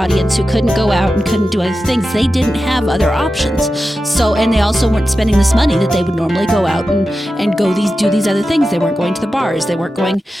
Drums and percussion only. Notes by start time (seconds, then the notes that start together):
0.10 shaker
0.69 shaker
1.17 shaker
1.28 shaker
1.47 shaker
1.85 shaker
2.42 shaker
3.01 shaker
3.58 shaker
3.78 shaker
4.17 shaker
4.75 shaker
5.13 shaker
5.23 shaker
5.32 shaker
5.43 shaker
5.71 shaker
5.91 shaker
6.48 shaker
6.68 shaker